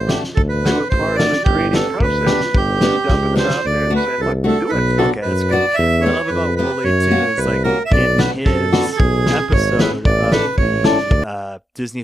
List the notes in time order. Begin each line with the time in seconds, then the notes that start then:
Already playing: A1
0.07 A3 D4 F#4 G4, snare
0.24 snare
0.35 D2 A4, kick
0.49 B4
0.65 A3 D4 F#4, snare
0.89 A1 C5, kick
1.16 A3 D4 D5, snare
1.20 F#4
1.33 snare
1.44 G1 G4, kick
1.73 B3 D4 G4 A4, snare
2.00 D2 B4, kick
2.26 B3 D4 G4, snare
2.40 snare
2.54 G1 G4, kick
2.81 B3 D4 G4, snare
3.09 C#2, kick, snare
3.35 B3 D4 G4 C5, snare
3.50 snare
3.65 D2 D5
3.90 A3 D4 F#4
3.96 B4
4.19 C2 A4
4.44 A3 D4 F#4 A4
4.70 B1 B4
4.98 B3 D4 F#4 A4
5.22 F#2 B4
5.51 B3 D4 F#4 D5
5.75 E2 E5
6.02 B3 C#5
6.06 E4 G4
6.28 F2 B4
6.56 B3 E4 G4 B4
6.84 F#2 C#5
7.11 A#3 C#4 F#4
7.37 C2 B4
7.64 A#3 C#4 F#4 A#4
7.85 E5
7.92 B1 D5, kick
8.18 B3 D4 F#4 B4, snare
8.45 F#2 A4, kick, snare
8.73 B3 D4 F#4, snare
8.87 snare
8.92 A4
8.97 B1 G#4, kick
9.26 B3 E4 G#4, snare
9.52 G#1 C#5, kick
9.79 B3 E4 G#4 B4, snare
10.05 A1 D5, kick
10.32 D4 E4 A4 B4, snare
10.57 A1 C#5, kick
10.84 C#4 E4 A4 D5, snare
10.98 snare
11.11 D2, kick